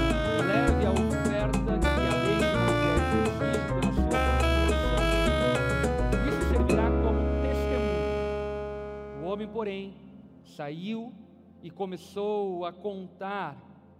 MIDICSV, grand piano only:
0, 0, Header, 1, 2, 480
1, 0, Start_track
1, 0, Key_signature, 4, "minor"
1, 0, Tempo, 286944
1, 1611, Time_signature, 4, 2, 24, 8
1, 19585, End_track
2, 0, Start_track
2, 0, Title_t, "Grand piano"
2, 0, Program_c, 0, 0
2, 0, Note_on_c, 0, 49, 73
2, 0, Note_on_c, 0, 61, 73
2, 0, Note_on_c, 0, 64, 67
2, 323, Note_off_c, 0, 49, 0
2, 325, Note_off_c, 0, 61, 0
2, 329, Note_off_c, 0, 64, 0
2, 411, Note_on_c, 0, 45, 82
2, 418, Note_on_c, 0, 57, 82
2, 423, Note_on_c, 0, 69, 82
2, 608, Note_off_c, 0, 45, 0
2, 613, Note_off_c, 0, 57, 0
2, 615, Note_off_c, 0, 69, 0
2, 654, Note_on_c, 0, 49, 68
2, 657, Note_on_c, 0, 61, 74
2, 671, Note_on_c, 0, 64, 72
2, 850, Note_off_c, 0, 49, 0
2, 852, Note_off_c, 0, 61, 0
2, 860, Note_off_c, 0, 64, 0
2, 894, Note_on_c, 0, 49, 79
2, 897, Note_on_c, 0, 61, 79
2, 898, Note_on_c, 0, 64, 76
2, 1286, Note_off_c, 0, 49, 0
2, 1288, Note_off_c, 0, 61, 0
2, 1289, Note_off_c, 0, 64, 0
2, 1381, Note_on_c, 0, 45, 81
2, 1387, Note_on_c, 0, 57, 83
2, 1389, Note_on_c, 0, 69, 82
2, 1573, Note_off_c, 0, 45, 0
2, 1577, Note_off_c, 0, 57, 0
2, 1578, Note_off_c, 0, 69, 0
2, 1601, Note_on_c, 0, 45, 78
2, 1605, Note_on_c, 0, 57, 78
2, 1610, Note_on_c, 0, 69, 78
2, 1802, Note_off_c, 0, 45, 0
2, 1804, Note_off_c, 0, 57, 0
2, 1807, Note_off_c, 0, 69, 0
2, 1835, Note_on_c, 0, 49, 73
2, 1847, Note_on_c, 0, 61, 75
2, 1848, Note_on_c, 0, 63, 68
2, 2235, Note_off_c, 0, 49, 0
2, 2241, Note_off_c, 0, 61, 0
2, 2243, Note_off_c, 0, 63, 0
2, 2327, Note_on_c, 0, 48, 80
2, 2340, Note_on_c, 0, 60, 82
2, 2343, Note_on_c, 0, 72, 78
2, 2721, Note_off_c, 0, 48, 0
2, 2729, Note_off_c, 0, 60, 0
2, 2731, Note_off_c, 0, 72, 0
2, 2809, Note_on_c, 0, 64, 74
2, 2810, Note_on_c, 0, 52, 76
2, 2819, Note_on_c, 0, 66, 80
2, 3203, Note_off_c, 0, 52, 0
2, 3203, Note_off_c, 0, 64, 0
2, 3208, Note_off_c, 0, 66, 0
2, 3283, Note_on_c, 0, 47, 75
2, 3289, Note_on_c, 0, 59, 80
2, 3297, Note_on_c, 0, 71, 78
2, 3678, Note_off_c, 0, 47, 0
2, 3682, Note_off_c, 0, 59, 0
2, 3687, Note_off_c, 0, 71, 0
2, 3763, Note_on_c, 0, 52, 72
2, 3765, Note_on_c, 0, 64, 73
2, 3770, Note_on_c, 0, 68, 72
2, 4159, Note_off_c, 0, 52, 0
2, 4159, Note_off_c, 0, 64, 0
2, 4163, Note_off_c, 0, 68, 0
2, 4229, Note_on_c, 0, 46, 76
2, 4231, Note_on_c, 0, 58, 81
2, 4242, Note_on_c, 0, 70, 78
2, 4433, Note_off_c, 0, 46, 0
2, 4435, Note_off_c, 0, 58, 0
2, 4441, Note_off_c, 0, 70, 0
2, 4468, Note_on_c, 0, 50, 65
2, 4474, Note_on_c, 0, 62, 67
2, 4482, Note_on_c, 0, 65, 70
2, 4672, Note_off_c, 0, 50, 0
2, 4676, Note_off_c, 0, 62, 0
2, 4681, Note_off_c, 0, 65, 0
2, 4719, Note_on_c, 0, 50, 70
2, 4722, Note_on_c, 0, 62, 78
2, 4727, Note_on_c, 0, 65, 70
2, 5116, Note_off_c, 0, 50, 0
2, 5118, Note_off_c, 0, 62, 0
2, 5120, Note_off_c, 0, 65, 0
2, 5198, Note_on_c, 0, 45, 82
2, 5201, Note_on_c, 0, 57, 77
2, 5211, Note_on_c, 0, 69, 82
2, 5398, Note_off_c, 0, 45, 0
2, 5400, Note_off_c, 0, 57, 0
2, 5406, Note_off_c, 0, 69, 0
2, 5450, Note_on_c, 0, 45, 83
2, 5450, Note_on_c, 0, 57, 85
2, 5463, Note_on_c, 0, 69, 83
2, 5645, Note_off_c, 0, 45, 0
2, 5646, Note_off_c, 0, 57, 0
2, 5653, Note_off_c, 0, 69, 0
2, 5683, Note_on_c, 0, 49, 69
2, 5692, Note_on_c, 0, 61, 68
2, 5694, Note_on_c, 0, 63, 73
2, 6077, Note_off_c, 0, 49, 0
2, 6083, Note_off_c, 0, 61, 0
2, 6084, Note_off_c, 0, 63, 0
2, 6166, Note_on_c, 0, 48, 83
2, 6167, Note_on_c, 0, 60, 80
2, 6168, Note_on_c, 0, 72, 85
2, 6560, Note_off_c, 0, 48, 0
2, 6560, Note_off_c, 0, 60, 0
2, 6560, Note_off_c, 0, 72, 0
2, 6641, Note_on_c, 0, 51, 79
2, 6642, Note_on_c, 0, 63, 77
2, 6651, Note_on_c, 0, 66, 71
2, 7036, Note_off_c, 0, 51, 0
2, 7037, Note_off_c, 0, 63, 0
2, 7042, Note_off_c, 0, 66, 0
2, 7125, Note_on_c, 0, 47, 79
2, 7133, Note_on_c, 0, 59, 84
2, 7138, Note_on_c, 0, 71, 79
2, 7519, Note_off_c, 0, 47, 0
2, 7523, Note_off_c, 0, 59, 0
2, 7526, Note_off_c, 0, 71, 0
2, 7612, Note_on_c, 0, 52, 67
2, 7617, Note_on_c, 0, 64, 72
2, 7623, Note_on_c, 0, 68, 73
2, 8003, Note_off_c, 0, 52, 0
2, 8006, Note_off_c, 0, 64, 0
2, 8009, Note_off_c, 0, 68, 0
2, 8075, Note_on_c, 0, 47, 79
2, 8083, Note_on_c, 0, 59, 84
2, 8088, Note_on_c, 0, 71, 85
2, 8276, Note_off_c, 0, 47, 0
2, 8281, Note_off_c, 0, 59, 0
2, 8284, Note_off_c, 0, 71, 0
2, 8326, Note_on_c, 0, 52, 70
2, 8334, Note_on_c, 0, 64, 67
2, 8341, Note_on_c, 0, 68, 72
2, 8522, Note_off_c, 0, 52, 0
2, 8527, Note_off_c, 0, 64, 0
2, 8531, Note_off_c, 0, 68, 0
2, 8563, Note_on_c, 0, 52, 78
2, 8564, Note_on_c, 0, 64, 76
2, 8570, Note_on_c, 0, 68, 76
2, 8958, Note_off_c, 0, 52, 0
2, 8958, Note_off_c, 0, 64, 0
2, 8962, Note_off_c, 0, 68, 0
2, 9039, Note_on_c, 0, 47, 82
2, 9045, Note_on_c, 0, 59, 83
2, 9052, Note_on_c, 0, 71, 78
2, 9238, Note_off_c, 0, 47, 0
2, 9242, Note_off_c, 0, 59, 0
2, 9246, Note_off_c, 0, 71, 0
2, 9282, Note_on_c, 0, 47, 77
2, 9290, Note_on_c, 0, 59, 75
2, 9298, Note_on_c, 0, 71, 77
2, 9480, Note_off_c, 0, 47, 0
2, 9485, Note_off_c, 0, 59, 0
2, 9489, Note_off_c, 0, 71, 0
2, 9531, Note_on_c, 0, 52, 72
2, 9537, Note_on_c, 0, 64, 68
2, 9537, Note_on_c, 0, 68, 72
2, 9922, Note_off_c, 0, 52, 0
2, 9926, Note_off_c, 0, 64, 0
2, 9926, Note_off_c, 0, 68, 0
2, 10015, Note_on_c, 0, 47, 84
2, 10017, Note_on_c, 0, 59, 85
2, 10023, Note_on_c, 0, 71, 80
2, 10404, Note_off_c, 0, 47, 0
2, 10405, Note_off_c, 0, 59, 0
2, 10409, Note_off_c, 0, 71, 0
2, 10489, Note_on_c, 0, 52, 75
2, 10491, Note_on_c, 0, 64, 77
2, 10493, Note_on_c, 0, 68, 79
2, 10881, Note_off_c, 0, 52, 0
2, 10882, Note_off_c, 0, 64, 0
2, 10884, Note_off_c, 0, 68, 0
2, 10953, Note_on_c, 0, 47, 85
2, 10964, Note_on_c, 0, 59, 78
2, 10969, Note_on_c, 0, 71, 80
2, 11155, Note_off_c, 0, 47, 0
2, 11161, Note_off_c, 0, 59, 0
2, 11164, Note_off_c, 0, 71, 0
2, 11192, Note_on_c, 0, 49, 89
2, 11195, Note_on_c, 0, 56, 86
2, 11201, Note_on_c, 0, 59, 84
2, 11205, Note_on_c, 0, 61, 80
2, 11205, Note_on_c, 0, 63, 83
2, 11211, Note_on_c, 0, 64, 104
2, 17435, Note_off_c, 0, 49, 0
2, 17437, Note_off_c, 0, 56, 0
2, 17444, Note_off_c, 0, 59, 0
2, 17448, Note_off_c, 0, 61, 0
2, 17448, Note_off_c, 0, 63, 0
2, 17454, Note_off_c, 0, 64, 0
2, 19585, End_track
0, 0, End_of_file